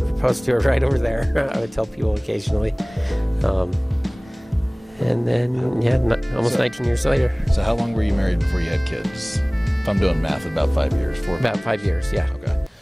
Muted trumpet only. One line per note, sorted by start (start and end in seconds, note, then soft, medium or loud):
6.08 6.21 G4 medium
6.22 6.50 F4 medium
6.55 7.00 G4 medium
7.03 7.31 A4 medium
8.42 9.00 C5 loud
9.05 9.50 G4 medium
9.52 10.25 A4 medium
10.30 10.58 G4 loud
11.09 11.21 G4 medium
11.23 11.51 F4 medium
11.55 12.00 G4 medium
12.02 12.30 A4 medium